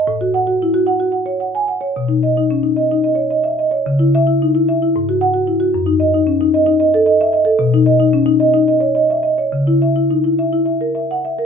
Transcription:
\new Staff \with { instrumentName = "Marimba" } { \time 7/8 \key b \mixolydian \tempo 4 = 110 << { r2 r8. gis''16 r8 | r2 r8. e''16 r8 | r8 e''8 r4. fis''8 r8 | r2 r8. e''16 r8 |
r2 r8. e''16 r8 | r2 r8. fis''16 r8 | } \\ { a,16 fis'16 fis''16 fis'16 e'16 fis'16 fis''16 fis'16 fis''16 cis''16 fis''8 fis''16 cis''16 | b,16 dis'16 dis''16 dis'16 cis'16 dis'16 dis''16 dis'16 dis''16 cis''16 dis''8 dis''16 cis''16 | cis16 e'8 e'16 dis'16 e'16 e''16 e'16 gis,16 fis'8 fis'16 e'16 fis'16 | fis,16 dis'16 dis''16 dis'16 cis'16 dis'16 dis''16 dis'16 dis''16 a'16 dis''8 dis''16 a'16 |
b,16 dis'16 dis''16 dis'16 cis'16 dis'16 dis''16 dis'16 dis''16 cis''16 dis''8 dis''16 cis''16 | cis16 e'16 e''16 e'16 dis'16 e'16 e''16 e'16 e''16 ais'16 e''8 e''16 ais'16 | } >> }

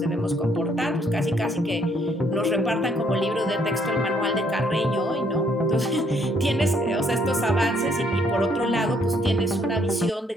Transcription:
<<
  \new Staff \with { instrumentName = "Analog synth pad" } { \time 4/4 \key c \mixolydian \tempo 4 = 119 << { <d' bes'>1 | <e' c''>1~ | <e' c''>1 | <f' bes'>1~ |
<f' bes'>1 | } \\ { f1 | g1~ | g1~ | g1~ |
g1 | } >> }
  \new Staff \with { instrumentName = "Synth arpeggio sound" } { \clef bass \time 4/4 \key c \mixolydian e16 bes,16 d16 bes,16 f'16 d'16 f16 e16 bes,16 d16 bes,16 bes16 f16 bes,16 f16 e16 | e16 c16 g'16 e'16 g16 e16 c16 e16 c16 g'16 e'16 g16 e16 c16 e16 c16 | g'16 e'16 g16 e16 c16 e16 c16 g'16 e'16 g16 e16 c16 e16 c16 g'16 e'16 | d16 c16 g,16 bes,16 g,16 d'16 bes16 d16 c16 g,16 bes,16 g,16 d'16 bes16 d16 c16 |
g,16 bes,16 g,16 d'16 bes16 d16 c16 g,16 bes,16 g,16 g,16 g,16 d'16 g,16 g16 f16 | }
>>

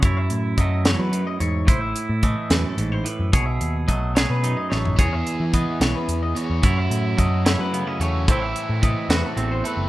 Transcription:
<<
  \new Staff \with { instrumentName = "Clean electric guitar" } { \time 6/8 \key fis \dorian \tempo 4. = 73 cis''16 e''8 r16 dis''8 cis''16 b'8 dis''16 cis''8 | c''16 e''8 r16 dis''8 b'16 a'8 c''16 b'8 | cis''16 e''8 r16 dis''8 cis''16 b'8 dis''16 cis''8 | cis''16 e''8 r16 dis''8 cis''16 b'8 dis''16 cis''8 |
cis''16 e''8 r16 dis''8 cis''16 b'8 dis''16 cis''8 | c''16 e''8 r16 dis''8 b'16 a'8 c''16 b'8 | }
  \new Staff \with { instrumentName = "Overdriven electric guitar" } { \time 6/8 \key fis \dorian r2. | r2. | r2. | <e b e' gis'>2~ <e b e' gis'>8 <e b e' gis'>8 |
<fis a cis' fis'>2~ <fis a cis' fis'>8 <fis a cis' fis'>8 | <a, e a c' e'>2~ <a, e a c' e'>8 <a, e a c' e'>8 | }
  \new Staff \with { instrumentName = "Clean electric guitar" } { \time 6/8 \key fis \dorian << { e'4 a2 | e'4 a2 | gis'4 a8 gis'8 dis'8 a8 | gis'4 b2 |
e'4 a8 e'8 b16 cis'16 a8 | <e a c' e'>4 a8 fis'8 c'8 a8 | } \\ { fis,4 fis8 e,8 fis,8 gis,8 | a,4 e8 fis,8 gis,8 a,8 | b,4 fis4 fis,4 | e,4 e4. e,8 |
fis,4 fis4 cis4 | a,4 e4 e,4 | } >> }
  \new Staff \with { instrumentName = "Picked electric bass" } { \clef bass \time 6/8 \key fis \dorian fis,8 a,8 fis,8. fis8 r16 e,8 | a,,8 r16 a,8 r16 e,16 r16 a,,8 r16 fis,16 | b,,8 dis,8 b,,8. b,8 r16 a,,8 | e,8 r16 e8 r16 b,,16 r16 e,8 r16 e,16 |
fis,8 a,8 fis,8. fis8 r16 e,8 | a,,8 r16 a,8 r16 e,16 r16 a,,8 r16 fis,,16 | }
  \new DrumStaff \with { instrumentName = "Drums" } \drummode { \time 6/8 <hh bd>8 hh8 <hh bd>8 <hh sn>8 hh8 hh8 | <hh bd>8 hh8 <hh bd>8 <hh sn>8 hh8 hh8 | <hh bd>8 hh8 <hh bd>8 <hh sn>8 hh8 sn16 tomfh16 | <hh bd>8 hh8 <hh bd>8 <hh sn>8 hh8 hh8 |
<hh bd>8 hh8 <hh bd>8 <hh sn>8 hh8 hh8 | <hh bd>8 hh8 <hh bd>8 <hh sn>8 hh8 hh8 | }
>>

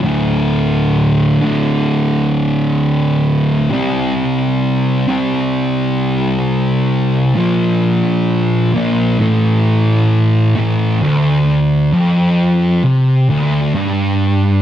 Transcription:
\new Staff \with { instrumentName = "Distorted electric guitar" } { \clef bass \time 4/4 \key d \minor \tempo 4 = 66 <d, a, d>4. <d, a, d>2~ <d, a, d>8 | <c g c'>4. <c g c'>2~ <c g c'>8 | <bes, f bes>4. <bes, f bes>8 <a, e a>4. <a, e a>8 | d,4 f,4 c8 d,8 g,4 | }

